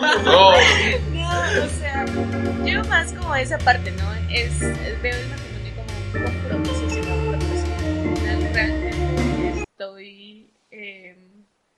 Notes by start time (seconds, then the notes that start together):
0.16 F2 A3 C4 D4 G4, kick, ride
0.53 E2, kick, hi-hat pedal, ride
0.79 ride
0.92 D2, kick, ride
1.31 F2, kick, hi-hat pedal, ride
1.56 snare, ride
1.68 D#2, kick, ride
1.93 D#2 A#3 C#4 F4 G4
2.07 G2, kick, hi-hat pedal, ride
2.32 A#3 C#4 F4 G4, ride
2.45 F2, kick, ride
2.57 D#2
2.69 C#2
2.83 D#2, kick, hi-hat pedal, ride
3.07 D#2
3.22 A#1, kick, ride
3.59 F2, kick, hi-hat pedal, ride
3.85 ride
3.98 E2, kick, ride
4.36 D2, kick, hi-hat pedal, ride
4.60 A#3 D4 E4 G4
4.74 C2, kick, ride
5.12 A#1, kick, hi-hat pedal, ride
5.36 A#1, ride
5.50 A1, kick
5.88 G1, kick, hi-hat pedal, ride
6.14 F2 A3 D4 D#4 G4
6.26 F2, kick, ride
6.52 D#3 A3 D4
6.64 D#2 C5, kick, hi-hat pedal, ride
6.90 A4, ride
7.02 D2 A4, kick, ride
7.40 D#2 F4, kick, hi-hat pedal, ride
7.65 ride
7.78 F2 D#4, kick, ride
8.05 D#3 A3 D4 F4
8.16 D#2, kick, hi-hat pedal, ride
8.41 D#4, ride
8.54 C2 D#4, kick, ride
8.82 F4
8.92 D2, kick, hi-hat pedal, ride
9.17 F4, snare, ride
9.29 C2 D#3 A3 D4
9.57 G#4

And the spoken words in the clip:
No. No, o sea, yo más como esa parte, ¿no? Es, veo el matrimonio como un compromiso hacia la otra persona. En el plan, realmente estoy, eh,